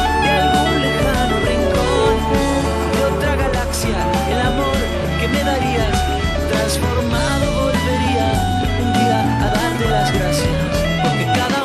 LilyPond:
\new Staff \with { instrumentName = "Violin" } { \time 3/4 \key a \major \tempo 4 = 96 a''16 gis''16 fis''8 e''8 d''16 fis''16 e''16 d''16 cis''16 b'16 | <a a'>8 cis'8 a4 r4 | \key e \dorian a''16 g''16 fis''8 e''8 d''16 e''8 fis''16 g''16 e''16 | fis''8 e''16 d''16 cis''8 b'16 cis''16 d''16 e''16 d''8 |
b''16 a''16 g''8 fis''8 e''16 fis''8 g''16 a''16 fis''16 | e'16 e''16 fis''16 e''16 d''16 b'16 cis''16 d''16 e''16 fis''16 e''16 fis''16 | }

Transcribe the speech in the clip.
de algún lejano rincón de otra galaxia, el amor que me darías, transformado volvería un día a darte las gracias, porque cada